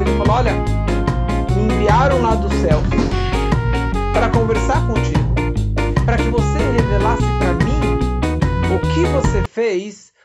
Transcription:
Already playing: C#2
0.05 G#3 A#3 C#4 F4 A#4, closed hi-hat
0.25 A#1 A#2, kick, cross-stick, clap, closed hi-hat
0.46 G#3 C#4 F4 G#4, closed hi-hat
0.66 G#1 G#2 C#4 F4, closed hi-hat
0.87 F3 G#3 C#4 F4, cross-stick, closed hi-hat
1.07 A#1 A#2, kick, cross-stick, clap, closed hi-hat
1.28 G#3 C#4 F4, closed hi-hat
1.48 B1 B2 F#3 F#4, closed hi-hat
1.69 G#3 B3 D#4 F#4 G#4, closed hi-hat
1.89 D#2 D#3 F#3 D#4 F#4, kick, cross-stick, clap, closed hi-hat
2.10 F3 B3 D#4 F4 F#4, closed hi-hat
2.30 C#2 C#3 F4 G#4, closed hi-hat
2.50 G#3 C#4 F4 G#4, cross-stick, closed hi-hat
2.71 F1 F2, kick, snare, clap
2.84 mid tom
2.91 G#3 C#4 F4 G#4
2.98 snare
3.11 F#1 F#2 F#4, crash
3.32 G#1 G#2 C#4 F#4 G#4 A#4, closed hi-hat
3.52 A#1 A#2 F#4 A#4, kick, cross-stick, clap, closed hi-hat
3.73 C#4 F#4 A#4, closed hi-hat
3.92 F#1 F#2 F#4 G#4 A#4, closed hi-hat
4.14 C#4 F#4 A#4, closed hi-hat
4.21 F#4
4.33 A1 A2 F4, kick, cross-stick, clap, closed hi-hat
4.54 C#4 F#4 A#4, closed hi-hat
4.74 A#1 A#2, closed hi-hat
4.96 B1 B2 D4 F4 A#4, closed hi-hat
5.15 A#1 A#2 F4, kick, cross-stick, clap, closed hi-hat
5.36 D4 F4 A#4, closed hi-hat
5.56 G#1 G#2 F4 A#4, closed hi-hat
5.76 D4 F4 A#4, cross-stick, closed hi-hat
5.96 C2 C3, kick, cross-stick, clap, closed hi-hat
6.18 D4 F4 A#4, closed hi-hat
6.37 C#2 C#3 G#4, closed hi-hat
6.58 G#1 G#2 G#3 C#4 F4 G#4 A#4, closed hi-hat
6.78 A#1 A#2 F4 G#4 B4, kick, cross-stick, clap, closed hi-hat
6.99 G#3 C#4 F4 G#4, closed hi-hat
7.19 B1 B2 F4 G#4, closed hi-hat
7.40 G#3 C#4 F4 G#4, closed hi-hat
7.46 F4
7.60 A#1 A#2 G#4, kick, cross-stick, clap, closed hi-hat
7.81 G#3 C#4 F4 G#4, closed hi-hat
8.01 B1 B2, closed hi-hat
8.22 D#2 D#3 B3 D#4 F#4 B4, closed hi-hat
8.41 F2 F3 F#4 B4, kick, cross-stick, clap, closed hi-hat
8.62 B3 D#4 F#4 B4, closed hi-hat
8.69 A#4
8.82 D#2 D#3 F#4 B4, closed hi-hat
9.03 B3 D#4 F#4 G#4 B4, closed hi-hat
9.24 F1 F2 A#4, kick, cross-stick, clap, closed hi-hat

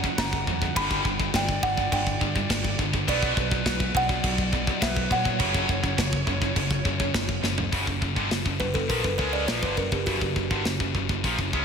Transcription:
Already playing: F#5 A#5
0.04 F#2 C#3, kick
0.18 F#1 F#2 C#3 F#5 A#5, kick, snare, crash
0.33 kick
0.47 E2 F#2 C#3, kick
0.62 F#2 C#3, kick
0.76 G1 G2 D3 G3 G5 B5, kick, crash
0.91 kick
1.05 G1 G2 D3, kick
1.20 G2 D3, kick
1.34 G1 G2 D3 D5 G5, kick, snare, crash
1.49 kick
1.63 G1 G2 D3 D5 F#5, kick
1.77 G2 D3, kick
1.92 G1 G2 D3 D5 G5, kick, crash
2.07 kick
2.21 G2 D3, kick
2.36 G2 D3, kick
2.50 G1 G2 D3, kick, snare, crash
2.64 kick
2.79 G1 G2 D3, kick
2.93 G2 D3, kick
3.07 B1 B2 F#3 B3 B4 D5, kick, crash
3.22 kick
3.37 B1 B2 F#3, kick
3.51 B2 F#3, kick
3.66 B1 B2 F#3, kick, snare, crash
3.80 kick
3.95 B1 B2 F#3 D5 F#5, kick
4.09 B2 F#3, kick
4.24 B1 B2 F#3, kick, crash
4.38 kick
4.52 B2 F#3, kick
4.67 B2 F#3, kick
4.81 B1 B2 F#3 B4 E5, kick, snare, crash
4.96 kick
5.10 A#2 B2 F#3 F#5, kick
5.15 C#5
5.25 B2 F#3, kick
5.39 F#1 F#2 C#3 F#3, kick, crash
5.54 kick
5.68 F#1 F#2 C#3, kick
5.83 F#2 C#3, kick
5.98 F#1 F#2 C#3, kick, snare, crash
6.13 kick
6.27 F#1 F#2 C#3, kick
6.42 F#2 C#3, kick
6.56 F#1 F#2 C#3, kick, crash
6.71 kick
6.85 F#2 C#3, kick
7.00 F#2 C#3, kick
7.14 F#1 F#2 C#3, kick, snare, crash
7.29 kick
7.43 F#1 F#2 C#3, snare
7.58 F#2 C#3, floor tom
7.72 F#1 F#2 C#3, kick, open hi-hat
7.87 F#1 F#2 C#3, kick
8.02 F#1 F#2 C#3, kick
8.16 G1 G2 D3, kick
8.30 F#1 F#2 C#3, snare, open hi-hat
8.45 F#1 F#2 C#3, kick
8.60 F#1 F#2 C#3 B4, kick
8.74 F#1 F#2 C#3 A4, kick
8.89 A#1 A#2 F3 A#4, kick, open hi-hat
9.04 F#1 F#2 C#3 B4, kick
9.18 C#2 C#3 G#3 C#4 C#5, kick
9.33 D5
9.48 A#1 A#2 F3 C#5, snare, open hi-hat
9.63 G1 G2 D3 B4, kick
9.77 F#1 F#2 C#3 A#4, kick
9.92 F#1 F#2 C#3 G4, kick
10.06 F#1 F#2 C#3 F#4, kick, open hi-hat
10.21 F#1 F#2 C#3, kick
10.36 F#1 F#2 C#3, kick
10.51 G1 G2 D3, kick
10.65 F#1 F#2 C#3, snare, open hi-hat
10.80 F#1 F#2 C#3, kick
10.95 F#1 F#2 C#3, kick
11.09 F#1 F#2 C#3, kick
11.24 A#1 A#2 F3, kick, open hi-hat
11.39 F#1 F#2 C#3, kick
11.53 C#2 C#3 G#3 C#4, kick

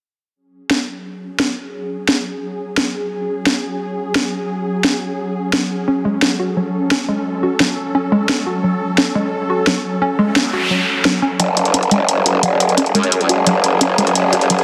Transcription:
0.36 F#3 C#4 G#4
0.71 snare
1.40 snare
2.09 snare
2.77 snare
3.46 snare
4.15 snare
4.84 snare
5.53 snare
5.88 C#4 A4
6.05 G#3
6.22 snare
6.40 F#4
6.57 F#3
6.91 C#4, snare
7.09 G#3
7.43 F#4
7.60 F#3, snare
7.95 C#4
8.12 G#3
8.29 snare
8.47 F#4
8.64 F#3
8.98 C#4, snare
9.15 G#3
9.50 F#4
9.67 F#3, snare
10.02 C#4, noise sweep
10.19 G#3
10.36 snare
10.53 F#4
10.71 F#3
11.05 F#3, snare
11.22 C#4
11.40 F#1 F#3 C#4 G#4, closed hi-hat, riser
11.57 closed hi-hat
11.65 closed hi-hat
11.74 C#4, closed hi-hat
11.83 closed hi-hat
11.91 F#1 G#3, closed hi-hat
12.09 closed hi-hat
12.26 F#4, closed hi-hat
12.43 F#3, closed hi-hat
12.60 closed hi-hat
12.69 closed hi-hat
12.78 C#4, closed hi-hat
12.86 closed hi-hat
12.95 F#2 G#3, closed hi-hat
13.03 closed hi-hat
13.12 closed hi-hat
13.21 closed hi-hat
13.29 F#1 F#4, closed hi-hat
13.46 F#3, closed hi-hat
13.64 closed hi-hat
13.81 F#1 C#4, closed hi-hat
13.98 G#3, closed hi-hat
14.07 closed hi-hat
14.15 F#1, closed hi-hat
14.33 F#4, closed hi-hat
14.41 closed hi-hat
14.50 F#3, closed hi-hat
14.59 closed hi-hat

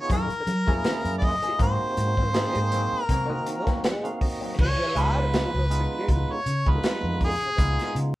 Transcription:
Already playing: C#5
0.10 F#2 F#3 A#3 E4 G#4 A#4, kick, closed hi-hat
0.29 muted fingered electric bass stroke, muted clean electric guitar stroke, closed hi-hat
0.47 F#3, muted clean electric guitar stroke, closed hi-hat
0.67 F#2 A#3 C#4 E4 G#4, kick
0.84 muted fingered electric bass stroke, snare, closed hi-hat
1.05 F#2, muted clean electric guitar stroke, closed hi-hat
1.18 D5, muted clean electric guitar stroke
1.22 D#5, kick, open hi-hat
1.42 A#3 E4 G#4, closed hi-hat
1.59 G#2 F#3 A#3 C4 D#4 F#4 C5, kick, closed hi-hat
1.80 muted clean electric guitar stroke
1.97 G#2, muted clean electric guitar stroke, closed hi-hat
2.17 F#3 A#3 C4, kick
2.33 A#3 C4 D#4 G#4, muted clean electric guitar stroke, snare, closed hi-hat
2.55 G#2, closed hi-hat
2.72 G#2 F#3 A#3 C4, closed hi-hat
2.93 muted fingered electric bass stroke, muted clean electric guitar stroke
3.04 A#4
3.09 G#2 C3 F#3 A#3 C4, kick, closed hi-hat
3.29 A#3 C4 D#4 F#4, muted clean electric guitar stroke
3.46 muted clean electric guitar stroke, closed hi-hat
3.66 F#3 A#3 C4, kick, snare, closed hi-hat
3.84 F#5, snare, closed hi-hat
4.03 A#3 C4 D#4 F#4 F5, muted clean electric guitar stroke, closed hi-hat
4.21 D#5, muted clean electric guitar stroke, kick, open hi-hat
4.41 F#3 A#3 C4
4.59 C#2, kick, crash
4.63 C#5
4.95 C#2 G#3 B3 D#4 F4, closed hi-hat
5.00 B4
5.34 snare, closed hi-hat
5.54 C#2
5.70 G#3 B3 D#4 F4, closed hi-hat
6.08 C#2 B4, kick, closed hi-hat
6.33 C#5
6.46 C#3, closed hi-hat
6.66 C#2 G#3 B3 D#4 F4 B4, kick
6.83 snare, closed hi-hat
7.03 F2
7.21 G#4, kick, open hi-hat
7.41 closed hi-hat
7.58 C#2 G#3 B3 D#4 F4, kick, closed hi-hat
7.79 snare, closed hi-hat
7.95 C#3, closed hi-hat

